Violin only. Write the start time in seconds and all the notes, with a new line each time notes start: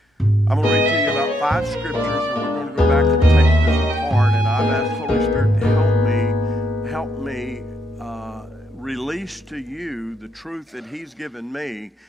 0.64 D#5
0.86 E5
1.07 D#5
1.30 C#5
1.50 C5
1.74 A#4
1.95 D5
3.22 D#5
3.45 E5
3.67 D#5
3.90 G5
4.10 G#5